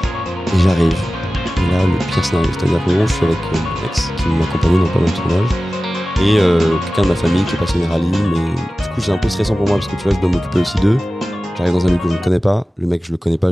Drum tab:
CC |--------------|--------------|--------------|--------------|
HH |x-x-x-x-------|x-x-x-x-x-x-x-|x-x-x-x-x-x-x-|x-x-x-x-x-x-x-|
SD |----o----o---o|----o-o-----o-|----o-o-o---o-|----o-o-------|
T2 |-----------o--|--------------|--------------|--------------|
BD |o-------o---o-|o-------o-----|o-------o-o---|o-------o-----|

CC |--------------|x-------------|--------------|--------------|
HH |x-x-x-x-------|--x-x-x-x-x-x-|x-x-x-x-x-x-x-|x-x-x-x-x-x-x-|
SD |--o-o---o-ooo-|--o-o---o-o---|----o-------o-|----o---------|
T2 |--------------|--------------|--------------|--------------|
BD |o-------o-----|o---------o---|o-o-----o-o---|o---------o---|